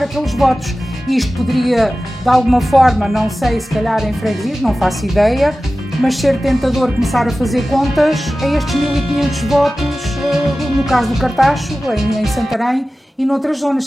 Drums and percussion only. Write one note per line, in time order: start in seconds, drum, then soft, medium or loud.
0.10 closed hi-hat medium
0.10 claves medium
0.10 shekere medium
0.25 kick medium
0.25 closed hi-hat soft
0.38 kick medium
0.38 snare medium
0.38 closed hi-hat soft
0.38 high conga medium
0.38 shekere soft
0.53 claves medium
0.66 kick medium
0.66 closed hi-hat medium
0.66 shekere medium
0.81 high conga medium
0.93 closed hi-hat soft
0.93 claves medium
0.93 shekere soft
1.08 closed hi-hat soft
1.22 kick medium
1.22 closed hi-hat medium
1.22 shekere medium
1.36 closed hi-hat soft
1.49 snare medium
1.49 closed hi-hat medium
1.49 high conga medium
1.49 claves medium
1.49 shekere soft
1.63 closed hi-hat soft
1.63 high conga medium
1.77 closed hi-hat medium
1.77 high conga medium
1.77 claves medium
1.77 shekere medium
1.92 high conga medium
2.06 open hi-hat medium
2.06 shekere soft
2.33 closed hi-hat medium
2.33 claves medium
2.33 shekere medium
2.47 kick medium
2.61 kick medium
2.61 snare medium
2.61 closed hi-hat soft
2.61 high conga medium
2.61 shekere soft
2.74 closed hi-hat soft
2.74 claves medium
2.88 kick medium
2.88 closed hi-hat medium
2.88 shekere medium
3.03 high conga medium
3.15 snare soft
3.15 closed hi-hat soft
3.15 claves medium
3.15 shekere soft
3.30 high conga medium
3.44 kick medium
3.44 closed hi-hat medium
3.44 shekere medium
3.71 snare medium
3.71 closed hi-hat soft
3.71 high conga medium
3.71 claves medium
3.71 shekere soft
3.85 snare soft
3.98 closed hi-hat medium
3.98 high conga medium
3.98 claves medium
3.98 shekere medium
4.12 snare soft
4.12 closed hi-hat soft
4.12 high conga medium
4.25 open hi-hat medium
4.25 shekere soft
4.53 closed hi-hat medium
4.53 claves medium
4.53 shekere medium
4.67 kick medium
4.67 snare soft
4.67 closed hi-hat soft
4.81 kick medium
4.81 snare medium
4.81 closed hi-hat soft
4.81 high conga loud
4.81 shekere soft
4.95 claves medium
5.09 kick medium
5.09 closed hi-hat medium
5.09 shekere medium
5.23 high conga medium
5.36 closed hi-hat soft
5.36 claves medium
5.36 shekere soft
5.51 closed hi-hat soft
5.51 high conga medium
5.63 kick medium
5.63 closed hi-hat medium
5.63 shekere medium
5.79 closed hi-hat soft
5.91 snare medium
5.91 closed hi-hat medium
5.91 high conga medium
5.91 claves medium
5.91 shekere soft
6.06 closed hi-hat soft
6.06 high conga medium
6.19 closed hi-hat medium
6.19 high conga medium
6.19 claves medium
6.19 shekere medium
6.34 high conga medium
6.46 kick medium
6.46 open hi-hat medium
6.46 shekere soft
6.73 closed hi-hat medium
6.73 claves medium
6.73 shekere medium
6.89 kick medium
7.02 kick medium
7.02 snare medium
7.02 closed hi-hat medium
7.02 high conga loud
7.02 shekere soft
7.16 closed hi-hat soft
7.16 high conga medium
7.16 claves medium
7.29 kick medium
7.29 closed hi-hat medium
7.29 high conga medium
7.29 shekere medium
7.45 low conga loud
7.56 open hi-hat medium
7.56 low conga loud
7.56 claves medium
7.56 shekere soft
7.73 low conga medium
7.83 kick medium
7.83 snare soft
7.83 closed hi-hat medium
7.83 shekere medium
7.98 shekere soft
8.11 snare medium
8.11 closed hi-hat medium
8.11 high conga medium
8.11 claves medium
8.11 shekere medium
8.25 snare medium
8.25 low conga medium
8.25 shekere soft
8.39 closed hi-hat medium
8.39 claves medium
8.39 shekere medium
8.53 kick medium
8.53 high conga medium
8.53 shekere soft
8.67 open hi-hat medium
8.67 high conga medium
8.67 low conga medium
8.67 shekere medium
8.81 closed hi-hat soft
8.81 shekere soft
8.94 kick medium
8.94 closed hi-hat medium
8.94 high conga medium
8.94 claves medium
8.94 shekere medium
9.08 high conga medium
9.08 shekere soft
9.22 snare medium
9.22 closed hi-hat medium
9.22 high conga medium
9.22 shekere medium
9.36 high conga medium
9.36 claves medium
9.36 shekere soft
9.50 snare soft
9.50 closed hi-hat medium
9.50 shekere loud
9.64 shekere soft
9.78 closed hi-hat soft
9.78 low conga medium
9.78 claves medium
9.78 shekere medium
9.91 closed hi-hat medium
9.91 shekere soft
10.05 kick medium
10.05 closed hi-hat medium
10.05 shekere medium
10.20 shekere soft
10.32 snare medium
10.32 closed hi-hat medium
10.32 high conga medium
10.32 claves medium
10.32 shekere medium
10.46 snare medium
10.46 low conga medium
10.46 shekere soft
10.59 closed hi-hat medium
10.59 claves medium
10.59 shekere loud
10.74 kick medium
10.74 high conga medium
10.74 shekere soft
10.87 open hi-hat medium
10.87 high conga medium
10.87 low conga medium
10.87 shekere medium
11.01 shekere soft
11.14 kick medium
11.14 closed hi-hat medium
11.14 high conga medium
11.14 claves medium
11.14 shekere medium
11.28 shekere soft
11.42 snare medium
11.42 closed hi-hat medium
11.42 high conga loud
11.42 shekere medium
11.56 high conga medium
11.56 claves medium
11.56 shekere soft
11.69 closed hi-hat medium
11.69 shekere medium
11.83 shekere soft
11.97 closed hi-hat soft
11.97 high conga medium
11.97 low conga medium
11.97 claves medium
11.97 shekere medium
12.11 closed hi-hat medium
12.11 shekere soft
12.24 kick medium
12.24 snare soft
12.24 closed hi-hat medium
12.24 shekere medium
12.39 shekere soft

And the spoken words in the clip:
aqueles votos. Isto poderia, de alguma forma, não sei, se calhar em freguesias, não faço ideia, mas ser tentador começar a fazer contas a estes 1.500 votos, eh, no caso do Cartacho, em, Santarém e noutras zonas.